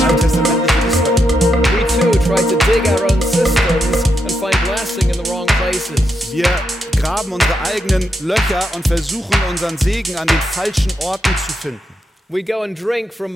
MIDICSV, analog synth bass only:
0, 0, Header, 1, 2, 480
1, 0, Start_track
1, 0, Key_signature, -3, "minor"
1, 0, Tempo, 480000
1, 211, Time_signature, 4, 2, 24, 8
1, 13262, End_track
2, 0, Start_track
2, 0, Title_t, "Analog synth bass"
2, 0, Program_c, 0, 38
2, 0, Note_on_c, 0, 31, 94
2, 138, Note_off_c, 0, 31, 0
2, 211, Note_on_c, 0, 36, 99
2, 286, Note_off_c, 0, 36, 0
2, 691, Note_on_c, 0, 31, 100
2, 839, Note_off_c, 0, 31, 0
2, 931, Note_on_c, 0, 41, 79
2, 1005, Note_off_c, 0, 41, 0
2, 1293, Note_on_c, 0, 36, 86
2, 1697, Note_off_c, 0, 36, 0
2, 1773, Note_on_c, 0, 31, 97
2, 1845, Note_off_c, 0, 31, 0
2, 1891, Note_on_c, 0, 34, 88
2, 1966, Note_off_c, 0, 34, 0
2, 2131, Note_on_c, 0, 36, 100
2, 2206, Note_off_c, 0, 36, 0
2, 2611, Note_on_c, 0, 31, 97
2, 2759, Note_off_c, 0, 31, 0
2, 2851, Note_on_c, 0, 41, 80
2, 2925, Note_off_c, 0, 41, 0
2, 3453, Note_on_c, 0, 31, 89
2, 3688, Note_off_c, 0, 31, 0
2, 3694, Note_on_c, 0, 31, 93
2, 3765, Note_off_c, 0, 31, 0
2, 3811, Note_on_c, 0, 31, 94
2, 3886, Note_off_c, 0, 31, 0
2, 3933, Note_on_c, 0, 31, 96
2, 4005, Note_off_c, 0, 31, 0
2, 13262, End_track
0, 0, End_of_file